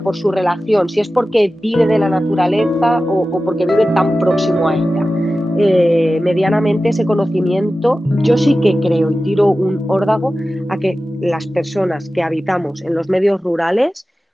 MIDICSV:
0, 0, Header, 1, 2, 480
1, 0, Start_track
1, 0, Key_signature, 4, "minor"
1, 0, Tempo, 857143
1, 732, Time_signature, 4, 2, 24, 8
1, 7384, End_track
2, 0, Start_track
2, 0, Title_t, "Tine electric piano"
2, 0, Program_c, 0, 4
2, 0, Control_c, 0, 64, 127
2, 0, Note_on_c, 0, 52, 49
2, 0, Note_on_c, 0, 57, 46
2, 0, Note_on_c, 0, 61, 60
2, 714, Note_off_c, 0, 52, 0
2, 717, Note_off_c, 0, 57, 0
2, 717, Note_off_c, 0, 61, 0
2, 740, Control_c, 0, 64, 0
2, 825, Control_c, 0, 64, 127
2, 975, Note_on_c, 0, 71, 83
2, 979, Note_on_c, 0, 52, 50
2, 982, Note_on_c, 0, 59, 51
2, 986, Note_on_c, 0, 63, 64
2, 1306, Note_off_c, 0, 52, 0
2, 1307, Note_off_c, 0, 59, 0
2, 1310, Note_off_c, 0, 63, 0
2, 1450, Note_on_c, 0, 73, 83
2, 1464, Note_on_c, 0, 64, 66
2, 1468, Note_off_c, 0, 71, 0
2, 2050, Note_off_c, 0, 64, 0
2, 2067, Note_on_c, 0, 76, 105
2, 2078, Note_on_c, 0, 67, 70
2, 2083, Note_off_c, 0, 73, 0
2, 2173, Note_on_c, 0, 52, 48
2, 2177, Note_on_c, 0, 58, 46
2, 2180, Control_c, 0, 64, 0
2, 2183, Note_on_c, 0, 62, 56
2, 2274, Control_c, 0, 64, 127
2, 2390, Note_off_c, 0, 76, 0
2, 2396, Note_off_c, 0, 67, 0
2, 2412, Note_on_c, 0, 74, 93
2, 2422, Note_on_c, 0, 66, 63
2, 2542, Note_off_c, 0, 66, 0
2, 2550, Note_off_c, 0, 74, 0
2, 2554, Note_on_c, 0, 73, 74
2, 2562, Note_on_c, 0, 64, 63
2, 2630, Note_off_c, 0, 52, 0
2, 2632, Note_off_c, 0, 58, 0
2, 2635, Note_off_c, 0, 62, 0
2, 2660, Control_c, 0, 64, 0
2, 2662, Note_on_c, 0, 52, 51
2, 2665, Note_on_c, 0, 57, 47
2, 2666, Note_on_c, 0, 61, 55
2, 2768, Control_c, 0, 64, 127
2, 2987, Note_off_c, 0, 52, 0
2, 2988, Note_off_c, 0, 57, 0
2, 2989, Note_off_c, 0, 61, 0
2, 3624, Note_on_c, 0, 52, 48
2, 3627, Note_on_c, 0, 57, 39
2, 3628, Note_on_c, 0, 61, 49
2, 3835, Note_off_c, 0, 52, 0
2, 3837, Note_off_c, 0, 57, 0
2, 3838, Note_off_c, 0, 61, 0
2, 4074, Note_off_c, 0, 73, 0
2, 4078, Note_off_c, 0, 64, 0
2, 4510, Note_on_c, 0, 49, 66
2, 4543, Note_on_c, 0, 56, 68
2, 4579, Control_c, 0, 64, 0
2, 4580, Note_on_c, 0, 63, 68
2, 4617, Note_on_c, 0, 64, 68
2, 4651, Note_on_c, 0, 71, 84
2, 4672, Control_c, 0, 64, 127
2, 6235, Note_off_c, 0, 49, 0
2, 6268, Note_off_c, 0, 56, 0
2, 6305, Note_off_c, 0, 63, 0
2, 6342, Note_off_c, 0, 64, 0
2, 6376, Note_off_c, 0, 71, 0
2, 7384, End_track
0, 0, End_of_file